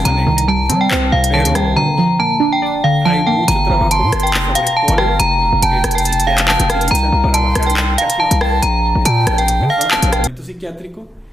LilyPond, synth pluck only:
\new Staff \with { instrumentName = "Synth pluck" } { \clef bass \time 4/4 \key g \minor \tempo 4 = 140 c8 ees8 g8 c'8 c''8 c8 ees8 g8 | d8 f8 bes8 d'8 d''8 d8 f8 bes8 | r1 | r1 |
r1 | r1 | }